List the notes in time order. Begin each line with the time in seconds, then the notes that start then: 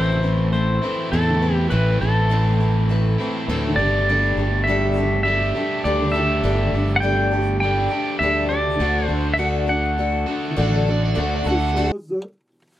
Already playing: A1 A2 E3 A3 C4 E4 B4 C5
0.22 A3 C4 E4 B4
0.53 A3 C4 E4 B4 C5
0.83 A2 E3 A3 C4 E4 B4
1.12 E2 A2 E3 A3 C4 E4 A4 B4
1.42 A3 C4 E4 B4
1.55 G4
1.70 A1 A2 E3 A3 C4 E4 B4
2.01 A1 A3 C4 E4 A4 B4
2.30 A2 E3 A3 C4 E4 B4
2.59 A3 C4 E4 B4
2.89 A3 C4 E4 B4
3.20 A2 E3 A3 C4 E4 B4
3.48 D2 A2 E3 A3 C4 E4 B4
3.76 G1 G3 A3 D4 G4 A4 D5
4.09 G3 D4 G4 A4
4.37 G1 D4 G4 A4
4.64 G3 E5
4.68 D4 G4 A4
4.97 D4 G4 A4
5.23 G3 A3 D4 E5
5.27 G4 A4
5.55 G3 A3 D4 G4 A4
5.84 D2 G3 D4 G4 A4 D5
6.12 G3 A3 D4 G4 A4 E5
6.43 G1 G3 D4 G4 A4
6.73 G1 D4 G4 A4
6.96 F#5
7.02 G3 D4 G4 A4
7.31 D4 G4 A4
7.60 G3 A3 D4 G4 A4 G5
7.91 G3 A3 D4 G4 A4
8.19 D2 G3 D4 E5
8.23 G4 A4
8.49 D4 G4 A4 D5
8.79 D2 D3 A3 D4 F#4 A4
9.06 F#4 A4 C5
9.10 D2 D4
9.34 A3 E5
9.38 D3 D4 F#4 A4 F#5
9.67 D4 F#4 A4 F#5
9.98 A3 D4 F#4 A4
10.26 A3 D4 F#4 A4
10.31 D3
10.56 A1 D3 A3 D4 F#4 A4
10.62 D5
10.76 A4
10.87 D4 F#4 A4 D5
11.05 D5
11.15 D2 D3 A3 D4 F#4 A4
11.20 A4
11.35 D5
11.46 D2 D4 F#4 A4 F#5
11.76 D3 A3 D4 F#4 A4